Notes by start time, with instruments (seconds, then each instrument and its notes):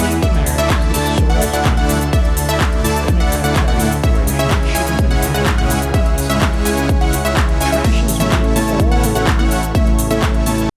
Already playing: detuned saw bass E2, analog synth pad E3 E4 G#4 B4 B5
0.11 open hi-hat, shaker
0.22 detuned saw bass D2, analog synth pad D3 D4 A4 A5, supersaw synth A3 D4 E4 D5 E5, synth pluck E5, kick, shaker
0.34 closed hi-hat
0.46 open hi-hat, shaker
0.58 detuned saw bass D2, supersaw synth A3 D4 E4 D5 E5, synth pluck E5, closed hi-hat, shaker
0.70 kick, clap, closed hi-hat, shaker
0.82 closed hi-hat
0.94 detuned saw bass D2, supersaw synth A3 D4 E4 D5 A5, synth pluck A5, open hi-hat, shaker
1.06 closed hi-hat, shaker
1.18 kick, closed hi-hat, shaker
1.30 detuned saw bass D2, supersaw synth A3 D4 E4 D5 F#5, synth pluck F#5, closed hi-hat
1.42 open hi-hat, shaker
1.53 detuned saw bass D2, supersaw synth A3 D4 E4 D5 F#5, synth pluck F#5, closed hi-hat, shaker
1.65 kick, clap, closed hi-hat, shaker
1.77 detuned saw bass D2, supersaw synth A3 D4 E4 D5 F#5, synth pluck F#5, closed hi-hat
1.89 open hi-hat, shaker
2.01 closed hi-hat, shaker
2.13 detuned saw bass D2, supersaw synth A3 D4 E4 D5 E5, synth pluck E5, kick, closed hi-hat, shaker
2.25 closed hi-hat
2.37 open hi-hat, shaker
2.49 detuned saw bass D2, supersaw synth A3 D4 E4 D5 E5, synth pluck E5, closed hi-hat, shaker
2.60 kick, clap, closed hi-hat, shaker
2.73 closed hi-hat
2.84 detuned saw bass D2, supersaw synth A3 D4 E4 D5 A5, synth pluck A5, open hi-hat, shaker
2.96 closed hi-hat, shaker
3.08 kick, closed hi-hat, shaker
3.20 detuned saw bass D2, supersaw synth A3 D4 E4 D5 F#5, synth pluck F#5, closed hi-hat
3.32 open hi-hat, shaker
3.44 detuned saw bass D2, supersaw synth A3 D4 E4 D5 F#5, synth pluck F#5, closed hi-hat, shaker
3.56 kick, clap, closed hi-hat, shaker
3.68 detuned saw bass D2, supersaw synth A3 D4 E4 D5 F#5, synth pluck F#5, closed hi-hat
3.80 open hi-hat, shaker
3.92 open hi-hat, shaker
4.03 detuned saw bass C#2, analog synth pad C#3 C#4 E4 G#4 G#5, supersaw synth G#3 C#4 E4 C#5 E5, synth pluck E5, kick, closed hi-hat, shaker
4.15 closed hi-hat
4.27 open hi-hat, shaker
4.39 detuned saw bass C#2, supersaw synth G#3 C#4 E4 C#5 E5, synth pluck E5, closed hi-hat, shaker
4.51 kick, clap, closed hi-hat, shaker
4.63 closed hi-hat
4.75 detuned saw bass C#2, supersaw synth G#3 C#4 E4 C#5 G#5, synth pluck G#5, open hi-hat, shaker
4.87 closed hi-hat, shaker
4.99 kick, closed hi-hat, shaker
5.11 detuned saw bass C#2, supersaw synth G#3 C#4 E4 C#5 F#5, synth pluck F#5, closed hi-hat
5.22 open hi-hat, shaker
5.34 detuned saw bass C#2, supersaw synth G#3 C#4 E4 C#5 F#5, synth pluck F#5, closed hi-hat, shaker
5.46 kick, clap, closed hi-hat, shaker
5.58 detuned saw bass C#2, supersaw synth G#3 C#4 E4 C#5 F#5, synth pluck F#5, closed hi-hat
5.70 open hi-hat, shaker
5.82 closed hi-hat, shaker
5.94 detuned saw bass C#2, supersaw synth G#3 C#4 E4 C#5 E5, synth pluck E5, analog synth pad F#5, kick, closed hi-hat, shaker
6.06 closed hi-hat
6.18 open hi-hat, shaker
6.30 detuned saw bass C#2, supersaw synth G#3 C#4 E4 C#5 E5, synth pluck E5, closed hi-hat, shaker
6.41 kick, clap, closed hi-hat, shaker
6.53 closed hi-hat
6.65 detuned saw bass C#2, supersaw synth G#3 C#4 E4 C#5 G#5, synth pluck G#5, open hi-hat, shaker
6.77 closed hi-hat, shaker
6.89 kick, closed hi-hat, shaker
7.01 detuned saw bass C#2, supersaw synth G#3 C#4 E4 C#5 F#5, synth pluck F#5, closed hi-hat
7.13 open hi-hat, shaker
7.25 detuned saw bass C#2, supersaw synth G#3 C#4 E4 C#5 E5, synth pluck E5, closed hi-hat, shaker
7.37 kick, clap, closed hi-hat, shaker
7.49 closed hi-hat
7.61 detuned saw bass C#2, supersaw synth G#3 C#4 E4 C#5 G#5, synth pluck G#5, open hi-hat, shaker
7.72 detuned saw bass C#2, supersaw synth G#3 C#4 E4 C#5 E5, synth pluck E5, open hi-hat, shaker
7.84 detuned saw bass A1, felt piano C#3 E3 A3 E4, supersaw synth A3 C#4 E4 C#5 E5, analog synth pad A4 C#5, synth pluck E5, kick, closed hi-hat, crash, shaker
7.96 closed hi-hat
8.08 open hi-hat, shaker
8.20 detuned saw bass A1, felt piano C#3 E3 A3 A4, supersaw synth A3 C#4 E4 C#5 E5, synth pluck E5, closed hi-hat, shaker
8.32 kick, clap, closed hi-hat, shaker
8.44 closed hi-hat
8.55 detuned saw bass A1, felt piano C#3 E3 A3 E4, supersaw synth A3 C#4 E4 C#5 A5, synth pluck A5, open hi-hat, shaker
8.68 closed hi-hat, shaker
8.80 kick, closed hi-hat, shaker
8.91 detuned saw bass A1, felt piano C#3 E3 A3 E4, supersaw synth A3 C#4 E4 C#5 F#5, synth pluck F#5, closed hi-hat
9.03 felt piano C#3 E3 A3 A4, open hi-hat, shaker
9.15 detuned saw bass A1, felt piano C#3 E3 A3, supersaw synth A3 C#4 E4 C#5 F#5, synth pluck F#5, closed hi-hat, shaker
9.27 kick, clap, closed hi-hat, shaker
9.38 detuned saw bass A1, felt piano C#3 E3 A3 E4, supersaw synth A3 C#4 E4 C#5 F#5, synth pluck F#5, closed hi-hat
9.51 open hi-hat, shaker
9.63 closed hi-hat, shaker
9.74 detuned saw bass A1, felt piano C#3 E3 A3 E4, supersaw synth A3 C#4 E4 C#5 E5, synth pluck E5, kick, closed hi-hat, shaker
9.87 closed hi-hat
9.99 open hi-hat, shaker
10.10 detuned saw bass A1, felt piano C#3 E3 A3 A4, supersaw synth A3 C#4 E4 C#5 E5, synth pluck E5, closed hi-hat, shaker
10.22 kick, clap, closed hi-hat, shaker
10.34 closed hi-hat
10.46 detuned saw bass A1, felt piano C#3 E3 A3 E4, supersaw synth A3 C#4 E4 C#5 A5, synth pluck A5, open hi-hat, shaker
10.58 closed hi-hat, shaker